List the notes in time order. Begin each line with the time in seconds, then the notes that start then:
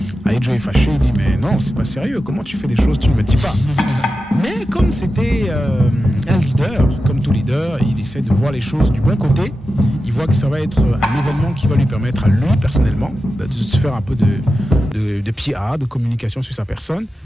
0.01 taiko high
0.13 taiko high
0.26 taiko high
0.51 taiko high
0.64 taiko high
0.75 taiko, taiko mid, taiko high
1.01 taiko
1.14 taiko mid, taiko high
1.26 taiko, taiko mid, taiko high
1.51 taiko mid, taiko high
1.66 taiko high
1.76 taiko mid, taiko high
2.04 taiko high
2.17 taiko high
2.29 taiko high
2.54 taiko high
2.67 taiko high
2.79 taiko, taiko high
3.03 taiko, taiko low-mid
3.16 taiko high
3.28 taiko, taiko low-mid, taiko high
3.54 taiko low-mid, taiko high
3.65 taiko low-mid
3.78 taiko rim, taiko high
4.04 taiko rim, taiko high
4.18 taiko high
4.31 taiko high
4.56 taiko high
4.69 taiko high
4.79 taiko, taiko low-mid, taiko mid, taiko high
4.92 taiko low-mid, taiko mid
5.04 taiko low-mid, taiko mid, taiko high
5.17 taiko low-mid, taiko mid, taiko high
5.30 taiko, taiko high
5.42 taiko low-mid, taiko mid
5.54 taiko low-mid, taiko mid, taiko high
5.66 taiko low-mid, taiko mid, taiko high
5.80 taiko low-mid, taiko mid, taiko high
6.04 taiko low-mid, taiko mid, taiko high
6.18 taiko high
6.29 taiko low-mid, taiko mid, taiko high
6.55 taiko low-mid, taiko mid, taiko high
6.68 taiko high
6.79 taiko, taiko low-mid, taiko mid, taiko high
7.04 taiko low-mid, taiko mid, taiko high
7.18 taiko high
7.30 taiko low-mid, taiko mid, taiko high
7.68 taiko high
7.80 taiko low-mid, taiko mid, taiko high
8.18 taiko high
8.30 taiko low-mid, taiko mid, taiko high
8.68 taiko high
8.80 taiko, taiko low-mid, taiko mid, taiko high
9.04 taiko low-mid, taiko mid, taiko high
9.18 taiko high
9.29 taiko low-mid, taiko mid, taiko high
9.68 taiko high
9.78 taiko low-mid, taiko mid, taiko high
10.17 taiko high
10.29 taiko low-mid, taiko mid, taiko high
10.66 taiko high
10.77 taiko, taiko low-mid, taiko mid, taiko high
11.03 taiko rim, taiko high
11.15 taiko high
11.27 taiko high
11.39 taiko low-mid, taiko mid
11.63 taiko low-mid, taiko mid, taiko high
11.75 taiko low-mid, taiko mid, taiko high
12.01 taiko low-mid, taiko mid
12.13 taiko low-mid, taiko mid, taiko high
12.25 taiko low-mid, taiko mid, taiko high
12.50 taiko low-mid, taiko mid
12.75 taiko, taiko low-mid, taiko mid, taiko high
13.00 taiko high
13.12 taiko high
13.24 taiko high
13.61 taiko high
13.73 taiko low-mid, taiko mid, taiko high
14.11 taiko high
14.22 taiko low-mid, taiko mid, taiko high
14.47 taiko low-mid, taiko mid
14.60 taiko high
14.71 taiko, taiko low-mid, taiko mid, taiko high